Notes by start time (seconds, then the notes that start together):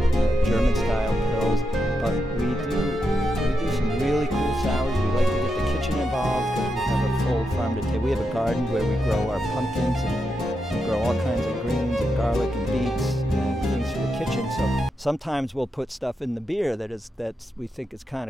Already playing: C#2 F4
0.01 A#4
0.12 C#3 G#3 C4 F4 G#4 C5
0.42 G#1 C#3 G#3 C4 F4 G#4 C#5
0.75 C#3 G#3 C4 F4 G#4 A#4
1.00 G#4
1.07 A#1 D3 F3 G#3 A#3 D4 F4 G#4 A#4
1.41 D3 F3 G#3 A#3 D4 F4 G#4 A#4
1.73 F1 D3 F3 G#3 A#3 D4 F4 G#4 A#4 C5
2.05 D3 F3 G#3 A#3 D4 F4 G#4 A#4
2.38 D#2 D#3 G3 A#3 D4 G4 A4
2.59 D#5
2.70 D#3 G3 A#3 D4 G4 F5
3.02 A#1 D#3 G3 A#3 D4 G4 G5
3.35 D#3 G3 A#3 D4 G4 D#5
3.57 D5
3.64 G#1 D#3 F#3 B3 D#4 G#4
3.89 F5
3.99 D#3 F#3 B3 D#4 G#4 F#5
4.30 C#2 C#3 G#3 B3 F4 G#4 G#5
4.63 C#3 G#3 B3 F4 G#4
4.68 F5
4.87 D#5
4.93 F#2 F#3 A#3 C#4 D#4 F#4
4.97 A#4
5.17 C#5
5.27 F#3 A#3 C#4 D#4 F#4 A#4
5.48 D#5
5.58 C#2 F#3 A#3 C#4 D#4 F#4 A#4
5.82 F5
5.91 F#3 A#3 C#4 D#4 F#4 A#4 F#5
6.14 G#5
6.22 B1 B2 F#3 A3 D#4 F#4 G#4 B4
6.56 B2 F#3 A3 D#4 F#4 B4
6.76 A#5
6.86 C2 C3 G3 A#3 E4 G4
7.18 C3 G3 A#3 E4 G4
7.51 F2 F3 C4 D#4 G#4
7.82 C#2 F3 C4 D#4 G#4
8.03 B4
8.14 D#2 F3 C4 D#4 G#4 C5
8.37 D#4
8.47 A#1 F3 C4 D#4 G4 G#4
8.67 C4 D#4 G#4 C5
8.78 C2 C3 F#3 A#3 D#4 A#4
9.00 D#5
9.11 G#1 C3 F#3 A#3 D#4 A#4 F#5
9.33 A#5
9.42 A1 F3 C4 D#4 A4 A5
9.75 C2 F3 C4 D#4 A4
9.95 C4 D#4 A4 F5
10.07 A#1 F3 G#3 C#4 F4 A#4 D#5
10.28 G#4
10.39 F2 F3 G#3 C#4 F4 A#4 C5
10.59 F5
10.70 C#2 F3 G#3 C#4 F4 A#4 D#5
10.82 F5
10.93 D#5
11.03 F2 F3 G#3 C#4 F4 A#4 C#5
11.23 F4 A#4 C5
11.27 C#4
11.36 D#2 D#3 A#3 C#4 G4 A#4 C#5
11.55 F4, muted upright bass stroke
11.67 C#2 D#3 A#3 C#4 G4 A#4
11.88 C#5
11.99 C2 D#3 A#3 C#4 G4 A#4 C5
12.22 D#4
12.32 A#1 D#3 A#3 C#4 G4 A#4
12.52 C#4 G4 A#4
12.64 G#1 D#3 G3 C4 D#4 G#4 C5
12.85 G4
12.96 C2 D#3 G3 C4 D#4 G#4
13.29 D#2 D#3 G3 C4 D#4 G#4 G5
13.61 C#2 D#3 G3 C4 D#4 G#4 F5
13.81 C4 D#4 G#4 D#5
13.94 C2 C3 G3 A#3 E4 G4 E5
14.12 G#5, muted upright bass stroke
14.25 A#1 C3 G3 A#3 E4 G4 C6
14.46 A5
14.58 C2 C3 G3 A#3 E4 G4 A#5
14.78 G#5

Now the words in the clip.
uh German style Pils, but we do we do some really cool sours. We like to get the kitchen involved because we have a full farm to table. We have a garden where we grow our pumpkins and we grow all kinds of greens and garlic and beets and things for the kitchen. So sometimes we'll put stuff in the beer that is that we think is kind